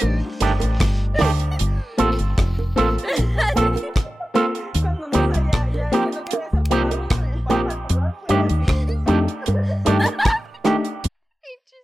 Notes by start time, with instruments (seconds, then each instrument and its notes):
Already playing: grand piano G3 A3 D4 D#4 C5
0.00 fingered electric bass A1, closed hi-hat, high bongo
0.40 fingered electric bass G1, clean electric guitar D#3 A3 D4 G4, closed hi-hat, high bongo
0.60 fingered electric bass A1, closed hi-hat, high bongo
0.80 fingered electric bass G1, kick, cross-stick, closed hi-hat
1.19 fingered electric bass D2, clean electric guitar D#3 A3 D4 G4, open hi-hat, high bongo, low bongo
1.40 closed hi-hat
1.59 fingered electric bass G1, closed hi-hat
1.97 fingered electric bass A1, grand piano A#3 C4 F4 A4, clean electric guitar A#3 C4 F4 A4, closed hi-hat
2.19 fingered electric bass G1, closed hi-hat
2.38 fingered electric bass F1, kick, cross-stick, closed hi-hat
2.59 high bongo
2.76 fingered electric bass A1, grand piano A#3 C4 F4 A4, clean electric guitar A#3 C4 F4 A4, closed hi-hat
2.98 closed hi-hat
3.16 fingered electric bass A#1, closed hi-hat, high bongo
3.55 fingered electric bass A#1, grand piano A#3 C4 F4 A4, clean electric guitar A#3 C4 F4 A4, closed hi-hat, high bongo
3.76 grand piano F4 A4, closed hi-hat, high bongo
3.96 kick, cross-stick, closed hi-hat
4.34 grand piano A#3 C4 F4 A4, clean electric guitar A#3 C4 F4 A4, closed hi-hat, high bongo, low bongo
4.55 closed hi-hat
4.74 fingered electric bass D#2, closed hi-hat
5.12 fingered electric bass D2, clean electric guitar F3 C4 D#4 G4, grand piano A#3 C4 F4 G4, closed hi-hat
5.34 fingered electric bass C2, closed hi-hat
5.53 fingered electric bass A#1, kick, cross-stick, closed hi-hat
5.74 high bongo
5.92 clean electric guitar F3 C4 D#4 G4, grand piano A#3 C4 F4 G4, closed hi-hat
6.12 closed hi-hat
6.31 closed hi-hat, high bongo
6.53 fingered electric bass D2
6.71 fingered electric bass C2, clean electric guitar F3 C4 D#4 G4, grand piano A#3 C4 F4 G4, closed hi-hat, high bongo
6.91 closed hi-hat, high bongo
7.10 fingered electric bass A#1, kick, cross-stick, closed hi-hat
7.49 clean electric guitar F3 C4 D#4 G4, grand piano A#3 C4 F4 G4, closed hi-hat, high bongo, low bongo
7.70 closed hi-hat
7.89 fingered electric bass F2, closed hi-hat
8.29 fingered electric bass G2, clean electric guitar D#3 A3 D4 G4, grand piano A3 D4 D#4 G4, closed hi-hat
8.49 fingered electric bass D#2, closed hi-hat
8.68 fingered electric bass D2, kick, cross-stick, closed hi-hat
8.89 high bongo
9.06 fingered electric bass F2, clean electric guitar D#3 A3 D4 G4, grand piano A3 D4 D#4 G4, closed hi-hat
9.28 closed hi-hat
9.46 fingered electric bass G2, closed hi-hat, high bongo
9.85 fingered electric bass G2, clean electric guitar D#3 A3 D4 G4, grand piano A3 D4 D#4 G4, closed hi-hat, high bongo
10.06 grand piano D#4 G4, closed hi-hat, high bongo
10.25 kick, cross-stick, closed hi-hat
10.64 clean electric guitar D#3 A3 D4 G4, grand piano A3 D4 D#4 G4, cross-stick, closed hi-hat, high bongo, low bongo
10.85 closed hi-hat
11.04 fingered electric bass F2, closed hi-hat